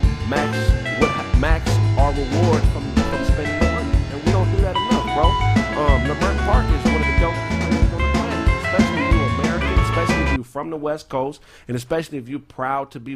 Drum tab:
RD |x--x--x--x--x--x--x--x--|x--x--x--x--x--x--------|x--x--x--x--x--x--x--x--|x--x--x--x--x--x--x--x--|
SD |------o-----------o--o--|------o-----------o-o-o-|------o--------o--o-----|------o-----------o-----|
BD |o-----------o-----------|o--o--------o-----------|o-----------o-----------|o-----------o-----------|

RD |x--x--x--x--x--x--x--x--|x--x--x--x--x--x--------|x--x--x--x--x--x--x--x--|x--x--x--x--x--x--x--x--|
SD |------o-----o-----o--o--|------o--------o--o-o-o-|------o--o--------o-----|------o-----------o--o--|
BD |o-----------o-----------|o--o--------o-----------|o-----------o-----------|o-----------o-----------|